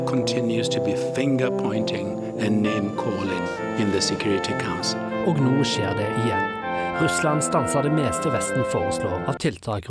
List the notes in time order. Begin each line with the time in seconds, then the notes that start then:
Already playing: C3 E3
0.18 A#2
0.48 C3 E3
1.10 C3
1.41 G3
1.71 A2 F3
2.03 A2
2.33 A#2 D3
2.64 A2 D5
2.95 G2 F3 C5
3.26 F2 A#4
3.57 A2 F3 A4
3.88 G2 D#3
4.18 F2 F3 A4
4.49 C3
4.80 A2 F4
5.10 A2 C5
5.40 A#2 D3 A#4
5.71 F2 D3
6.01 A2 A4
6.32 G2 A5
6.62 F2 C5 G5
6.93 F5
7.23 E2 C5 E5
7.53 A#4
7.84 E2 C5 E5
7.92 F5
7.98 E5
8.16 G2
8.46 G2 C5
8.77 E2 G5
9.08 F2 A4 F5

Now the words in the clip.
continues to be finger pointing and name calling in the Security Council. Og nå skjer det igjen. Russland stanser det meste Vesten foreslår av tiltak